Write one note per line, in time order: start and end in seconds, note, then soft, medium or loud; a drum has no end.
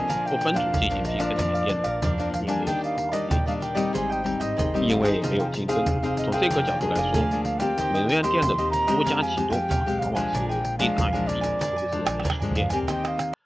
0.00 0.51 F3 medium
0.00 0.51 A#3 medium
0.00 0.52 D4 medium
0.00 0.28 G#5 medium
0.08 0.65 A#1 medium
0.08 0.70 A#2 medium
0.08 0.23 D4 medium
0.08 0.24 A#4 medium
0.08 0.24 D5 medium
0.08 0.24 F5 medium
0.08 pandeiro medium
0.08 shaker medium
0.08 surdo soft
0.25 0.40 A#4 soft
0.25 0.40 D5 soft
0.25 0.40 F5 soft
0.25 0.59 G5 medium
0.25 pandeiro soft
0.25 shaker soft
0.40 muted cavaquinho stroke soft
0.40 pandeiro medium
0.40 shaker medium
0.54 0.72 F3 medium
0.54 0.83 A#3 medium
0.54 0.83 D4 medium
0.54 0.88 A#4 medium
0.54 0.88 D5 medium
0.54 0.87 F5 medium
0.54 1.05 F5 medium
0.54 pandeiro medium
0.54 shaker medium
0.54 surdo soft
0.73 1.28 A#1 medium
0.73 0.88 F3 medium
0.73 pandeiro medium
0.73 shaker medium
0.73 surdo loud
0.90 1.17 F3 medium
0.90 1.17 A#3 medium
0.90 1.17 D4 medium
0.90 1.03 A#4 soft
0.90 1.04 D5 soft
0.90 1.05 F5 soft
0.90 pandeiro soft
0.90 shaker soft
1.04 1.20 D4 soft
1.04 1.19 A#4 soft
1.04 1.19 D5 soft
1.04 1.22 D#5 medium
1.04 1.17 F5 soft
1.04 pandeiro medium
1.04 shaker medium
1.18 1.64 F3 medium
1.18 1.64 A#3 medium
1.18 1.64 D4 medium
1.18 1.36 A#4 medium
1.18 1.36 D5 medium
1.18 2.33 D5 medium
1.18 1.35 F5 medium
1.18 pandeiro medium
1.18 shaker medium
1.18 surdo soft
1.36 1.79 F2 medium
1.36 1.98 A#2 medium
1.36 1.52 D4 medium
1.36 1.52 A#4 medium
1.36 1.53 D5 medium
1.36 1.53 F5 medium
1.36 pandeiro medium
1.36 shaker medium
1.36 surdo medium
1.54 1.68 A#4 soft
1.54 1.68 D5 soft
1.54 1.68 F5 soft
1.54 pandeiro soft
1.54 shaker soft
1.68 2.01 F3 soft
1.68 2.13 A#3 medium
1.68 2.13 D4 medium
1.68 muted cavaquinho stroke soft
1.68 pandeiro medium
1.68 surdo soft
1.84 1.99 A#1 medium
1.84 2.01 A#4 soft
1.84 2.00 D5 medium
1.84 2.00 F5 medium
1.84 pandeiro medium
1.84 shaker medium
2.02 2.57 F2 medium
2.02 2.17 F3 medium
2.02 2.17 D4 medium
2.02 2.17 A#4 medium
2.02 2.18 D5 medium
2.02 2.18 F5 medium
2.02 pandeiro medium
2.02 shaker medium
2.02 surdo medium
2.18 2.45 F3 soft
2.18 2.45 A#3 medium
2.18 2.46 D4 medium
2.18 2.48 A#4 soft
2.18 2.48 D5 soft
2.18 2.47 F5 soft
2.18 pandeiro soft
2.18 shaker soft
2.34 2.40 F5 medium
2.34 pandeiro medium
2.34 shaker medium
2.34 surdo soft
2.47 3.08 G3 medium
2.47 3.08 A#3 medium
2.47 3.08 D4 medium
2.47 2.65 A#4 soft
2.47 2.64 D5 soft
2.47 2.64 F5 soft
2.47 2.65 G#5 medium
2.47 pandeiro medium
2.47 shaker medium
2.47 surdo soft
2.66 3.21 D#2 medium
2.66 3.28 D#3 medium
2.66 2.81 D4 medium
2.66 2.81 G4 medium
2.66 2.82 D5 medium
2.66 2.82 D#5 medium
2.66 2.81 G5 medium
2.66 pandeiro medium
2.66 shaker medium
2.66 surdo soft
2.83 2.97 G4 soft
2.83 2.97 D5 soft
2.83 2.97 D#5 soft
2.83 3.14 F5 medium
2.83 pandeiro soft
2.83 shaker soft
2.98 muted cavaquinho stroke soft
2.98 pandeiro medium
3.12 3.40 G3 medium
3.12 3.40 A#3 medium
3.12 3.41 D4 medium
3.12 3.45 G4 soft
3.12 3.44 D5 medium
3.12 3.29 D#5 medium
3.12 3.45 D#5 medium
3.12 pandeiro medium
3.12 shaker medium
3.12 surdo soft
3.30 3.85 D#2 medium
3.30 3.92 A#2 medium
3.30 3.45 G5 medium
3.30 pandeiro medium
3.30 shaker medium
3.30 surdo loud
3.46 3.74 G3 medium
3.46 3.74 A#3 medium
3.46 3.74 D4 medium
3.46 3.60 G4 soft
3.46 3.61 D5 soft
3.46 3.61 D#5 soft
3.46 3.54 F5 medium
3.46 pandeiro soft
3.46 shaker soft
3.60 3.76 D4 soft
3.60 3.75 G4 soft
3.60 3.73 D5 soft
3.60 3.75 D#5 soft
3.60 3.92 G5 medium
3.60 pandeiro medium
3.75 4.20 G3 medium
3.75 4.20 C4 medium
3.75 4.20 D#4 medium
3.75 3.92 G4 medium
3.75 3.91 D5 medium
3.75 3.92 D#5 medium
3.75 pandeiro medium
3.75 shaker medium
3.75 surdo soft
3.93 4.36 G#1 medium
3.93 4.55 G#2 medium
3.93 4.08 G#4 medium
3.93 4.09 C5 medium
3.93 4.09 D#5 medium
3.93 4.08 G5 medium
3.93 4.14 G#5 medium
3.93 pandeiro medium
3.93 shaker medium
3.93 surdo medium
4.10 4.23 C5 soft
4.10 4.23 D#5 soft
4.10 4.23 G5 soft
4.10 4.42 G5 medium
4.10 pandeiro soft
4.10 shaker soft
4.24 4.68 G3 soft
4.24 4.69 C4 soft
4.24 4.69 D#4 medium
4.24 muted cavaquinho stroke soft
4.24 pandeiro medium
4.24 surdo soft
4.40 4.55 G#1 medium
4.40 4.56 C5 soft
4.40 4.56 D#5 medium
4.40 4.91 D#5 medium
4.40 4.56 G5 medium
4.40 pandeiro medium
4.40 shaker medium
4.57 5.13 G1 medium
4.57 5.19 D#3 medium
4.57 4.72 G#4 medium
4.57 4.73 C5 medium
4.57 4.73 D#5 medium
4.57 4.73 G5 medium
4.57 pandeiro medium
4.57 shaker medium
4.57 surdo medium
4.74 5.01 G3 medium
4.74 5.01 C4 medium
4.74 5.02 D#4 medium
4.74 5.04 C5 soft
4.74 5.03 D#5 soft
4.74 5.02 G5 soft
4.74 pandeiro soft
4.74 shaker soft
4.90 5.06 F5 medium
4.90 pandeiro medium
4.90 shaker medium
5.03 5.64 C4 medium
5.03 5.64 D#4 medium
5.03 5.64 G#4 medium
5.03 5.21 C5 soft
5.03 5.20 D#5 soft
5.03 5.20 G5 soft
5.03 pandeiro medium
5.03 shaker medium
5.03 surdo soft
5.21 5.77 F1 medium
5.21 5.83 F3 medium
5.21 5.37 D#4 medium
5.21 5.38 G#4 medium
5.21 5.38 C5 medium
5.21 5.38 F5 medium
5.21 pandeiro medium
5.21 shaker medium
5.21 surdo soft
5.39 5.53 G#4 soft
5.39 5.53 C5 soft
5.39 5.54 F5 soft
5.39 5.47 G5 medium
5.39 pandeiro soft
5.39 shaker soft
5.53 muted cavaquinho stroke soft
5.53 pandeiro medium
5.68 5.96 C4 medium
5.68 5.96 D#4 medium
5.68 5.97 G#4 medium
5.68 6.01 G#4 medium
5.68 6.01 C5 medium
5.68 6.14 F5 medium
5.68 6.00 F5 medium
5.68 pandeiro medium
5.68 shaker medium
5.68 surdo soft
5.86 6.41 F1 medium
5.86 6.48 C3 medium
5.86 pandeiro medium
5.86 shaker medium
5.86 surdo medium
6.03 6.30 C4 medium
6.03 6.30 D#4 medium
6.03 6.30 G#4 medium
6.03 6.18 G#4 soft
6.03 6.18 C5 soft
6.03 6.18 F5 soft
6.03 pandeiro soft
6.03 shaker soft
6.17 6.33 D#4 soft
6.17 6.34 G#4 soft
6.17 6.33 C5 soft
6.17 6.31 D#5 medium
6.17 6.32 F5 medium
6.17 pandeiro medium
6.17 shaker medium
6.32 6.77 A#3 medium
6.32 6.77 D4 medium
6.32 6.77 G#4 medium
6.32 6.50 G#4 medium
6.32 6.49 C5 medium
6.32 6.49 F5 medium
6.32 6.80 G5 medium
6.32 pandeiro medium
6.32 shaker medium
6.32 surdo soft
6.50 6.91 F1 medium
6.50 7.11 F3 medium
6.50 6.65 G#4 medium
6.50 6.66 A#4 medium
6.50 6.66 D5 medium
6.50 6.66 F5 medium
6.50 pandeiro medium
6.50 shaker medium
6.50 surdo medium
6.67 6.80 A#4 soft
6.67 6.81 D5 soft
6.67 6.80 F5 soft
6.67 pandeiro soft
6.67 shaker soft
6.79 7.25 A#3 soft
6.79 7.25 D4 medium
6.79 7.25 G#4 medium
6.79 7.43 G#5 loud
6.79 muted cavaquinho stroke soft
6.79 pandeiro medium
6.79 surdo soft
6.95 7.11 F1 medium
6.95 7.13 A#4 medium
6.95 7.13 D5 medium
6.95 7.13 F5 medium
6.95 pandeiro medium
6.95 shaker medium
7.14 7.69 D2 medium
7.14 7.76 F3 medium
7.14 7.29 G#4 medium
7.14 7.29 A#4 medium
7.14 7.30 D5 medium
7.14 7.30 F5 medium
7.14 pandeiro medium
7.14 shaker medium
7.14 surdo loud
7.31 7.58 A#3 medium
7.31 7.59 D4 medium
7.31 7.59 G#4 medium
7.31 7.60 A#4 soft
7.31 7.58 D5 soft
7.31 7.60 F5 soft
7.31 pandeiro soft
7.31 shaker soft
7.44 7.60 F5 medium
7.44 pandeiro medium
7.44 surdo soft
7.59 8.20 A#3 medium
7.59 8.21 C4 medium
7.59 8.21 G4 medium
7.59 7.77 A#4 soft
7.59 7.76 D5 soft
7.59 7.76 F5 soft
7.59 8.22 G5 loud
7.59 pandeiro medium
7.59 shaker medium
7.59 surdo soft
7.78 8.32 D#2 medium
7.78 8.39 D#3 medium
7.78 7.93 D#4 medium
7.78 7.93 G4 medium
7.78 7.93 C5 medium
7.78 7.93 D#5 medium
7.78 pandeiro medium
7.78 shaker medium
7.78 surdo medium
7.94 8.07 G4 soft
7.94 8.08 C5 soft
7.94 8.08 D#5 soft
7.94 pandeiro soft
7.94 shaker soft
8.08 muted cavaquinho stroke soft
8.08 pandeiro medium
8.22 8.51 A#3 medium
8.22 8.52 C4 medium
8.22 8.52 G4 medium
8.22 8.56 G4 soft
8.22 8.56 C5 medium
8.22 8.55 D#5 medium
8.22 8.69 C6 loud
8.22 pandeiro medium
8.22 shaker medium
8.22 surdo soft
8.42 8.97 D#2 medium
8.42 9.03 A#2 medium
8.42 pandeiro medium
8.42 shaker medium
8.42 surdo loud
8.58 8.85 A#3 soft
8.58 8.85 C4 medium
8.58 8.85 G4 medium
8.58 8.72 G4 soft
8.58 8.72 C5 soft
8.58 8.72 D#5 soft
8.58 pandeiro soft
8.58 shaker soft
8.71 8.88 D#4 soft
8.71 8.88 G4 soft
8.71 8.88 C5 medium
8.71 8.86 D#5 soft
8.71 9.23 A#5 loud
8.71 pandeiro medium
8.71 shaker medium
8.87 9.32 G#3 medium
8.87 9.32 C4 medium
8.87 9.04 G4 medium
8.87 9.32 G4 medium
8.87 9.04 C5 medium
8.87 9.03 D#5 medium
8.87 pandeiro medium
8.87 shaker medium
8.87 surdo soft
9.04 9.46 F2 medium
9.04 9.67 F3 medium
9.04 9.20 G4 medium
9.04 9.20 G#4 medium
9.04 9.20 F5 medium
9.04 9.20 G#5 medium
9.04 pandeiro medium
9.04 shaker medium
9.04 surdo medium
9.21 9.35 G4 soft
9.21 9.35 F5 soft
9.21 9.36 G#5 soft
9.21 9.53 G#5 medium
9.21 pandeiro soft
9.21 shaker soft
9.36 9.80 G#3 soft
9.36 9.80 C4 soft
9.36 9.80 G4 medium
9.36 muted cavaquinho stroke soft
9.36 pandeiro medium
9.36 surdo soft
9.50 9.66 F2 medium
9.50 9.68 G4 soft
9.50 9.67 F5 medium
9.50 10.00 G5 medium
9.50 9.67 G#5 medium
9.50 pandeiro medium
9.50 shaker medium
9.68 10.24 B1 medium
9.68 9.84 G4 medium
9.68 9.84 G#4 medium
9.68 9.84 F5 medium
9.68 9.85 G#5 medium
9.68 pandeiro medium
9.68 shaker medium
9.68 surdo loud
9.86 10.13 G#3 medium
9.86 10.13 C4 medium
9.86 10.13 G4 medium
9.86 10.15 G4 soft
9.86 10.14 F5 soft
9.86 pandeiro soft
9.86 shaker soft
9.99 10.14 F5 medium
9.99 pandeiro medium
9.99 shaker medium
9.99 surdo soft
10.14 10.75 F3 medium
10.14 10.76 G#3 medium
10.14 10.76 D4 medium
10.14 10.32 G4 soft
10.14 10.31 F5 soft
10.14 10.46 G#5 medium
10.14 10.31 G#5 soft
10.14 pandeiro medium
10.14 shaker medium
10.14 surdo soft
10.33 10.87 A#1 medium
10.33 10.94 A#2 medium
10.33 10.48 D4 medium
10.33 10.48 A#4 medium
10.33 10.49 D5 medium
10.33 10.48 G#5 medium
10.33 pandeiro medium
10.33 shaker medium
10.33 surdo medium
10.49 10.63 A#4 soft
10.49 10.63 D5 soft
10.49 10.78 G5 medium
10.49 10.63 G#5 soft
10.49 pandeiro soft
10.49 shaker soft
10.64 muted cavaquinho stroke soft
10.64 pandeiro medium
10.79 11.07 F3 medium
10.79 11.07 G#3 medium
10.79 11.07 D4 medium
10.79 11.12 A#4 soft
10.79 11.11 D5 medium
10.79 11.29 F5 medium
10.79 11.11 G#5 medium
10.79 pandeiro medium
10.79 shaker medium
10.79 surdo soft
10.97 11.51 A#1 medium
10.97 11.58 F2 medium
10.97 pandeiro medium
10.97 shaker medium
10.97 surdo loud
11.13 11.72 F3 medium
11.13 11.72 G#3 medium
11.13 11.72 D4 medium
11.13 11.25 A#4 soft
11.13 11.26 D5 soft
11.13 11.27 G#5 soft
11.13 pandeiro soft
11.13 shaker soft
11.26 11.42 D4 soft
11.26 11.42 A#4 soft
11.26 12.28 D5 medium
11.26 11.41 D5 soft
11.26 11.40 G#5 soft
11.26 pandeiro medium
11.26 shaker medium
11.41 11.59 A#4 medium
11.41 11.58 D5 medium
11.41 11.58 G#5 medium
11.41 pandeiro medium
11.41 shaker medium
11.41 surdo soft
11.59 12.02 F2 medium
11.59 12.21 A#2 medium
11.59 11.75 D4 medium
11.59 11.75 A#4 medium
11.59 11.76 D5 medium
11.59 11.75 G#5 medium
11.59 pandeiro medium
11.59 shaker medium
11.59 surdo medium
11.76 11.91 A#4 soft
11.76 11.91 D5 soft
11.76 11.91 G#5 soft
11.76 pandeiro soft
11.76 shaker soft
11.91 12.23 F3 medium
11.91 12.23 G#3 medium
11.91 12.23 D4 soft
11.91 muted cavaquinho stroke soft
11.91 pandeiro medium
11.91 surdo soft
12.05 12.21 A#1 medium
12.05 12.22 A#4 soft
12.05 12.22 D5 medium
12.05 12.22 G#5 medium
12.05 pandeiro medium
12.05 tamborim medium
12.05 shaker medium
12.20 12.39 D4 medium
12.20 12.39 A#4 medium
12.20 tamborim medium
12.24 12.79 F2 medium
12.24 12.86 F2 soft
12.24 12.39 D5 medium
12.24 12.38 G#5 medium
12.24 pandeiro medium
12.24 shaker medium
12.24 surdo medium
12.30 tamborim medium
12.40 12.68 F3 medium
12.40 12.69 G#3 medium
12.40 12.70 A#4 soft
12.40 12.69 D5 soft
12.40 12.68 G#5 soft
12.40 surdo medium
12.40 pandeiro soft
12.40 shaker soft
12.44 12.69 D4 medium
12.51 surdo loud
12.55 12.72 F5 medium
12.55 pandeiro medium
12.55 surdo soft
12.61 surdo medium
12.69 13.31 A#3 medium
12.69 13.31 C4 medium
12.69 13.32 G4 medium
12.69 12.87 A#4 soft
12.69 12.86 D5 soft
12.69 12.86 G#5 soft
12.69 12.79 G#5 medium
12.69 pandeiro medium
12.69 shaker medium
12.69 surdo medium
12.83 surdo medium
12.87 13.34 D#2 medium
12.87 13.34 D#3 medium
12.87 13.03 D#4 medium
12.87 13.03 G4 medium
12.87 13.03 C5 medium
12.87 13.02 D#5 medium
12.87 13.05 G5 medium
12.87 pandeiro medium
12.87 tamborim medium
12.87 shaker medium
12.87 surdo soft
13.04 13.17 G4 soft
13.04 13.17 C5 soft
13.04 13.18 D#5 soft
13.04 13.34 F5 medium
13.04 pandeiro soft
13.04 tamborim medium
13.04 shaker soft
13.18 muted cavaquinho stroke soft
13.18 pandeiro medium
13.18 tamborim medium
13.18 shaker medium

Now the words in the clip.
不分组进行 PK 的门店呢，也一定没有什么好业绩，因为没有竞争。从这个角度来说。美容院店的多家启动啊，往往是利大于弊，特别是连锁店。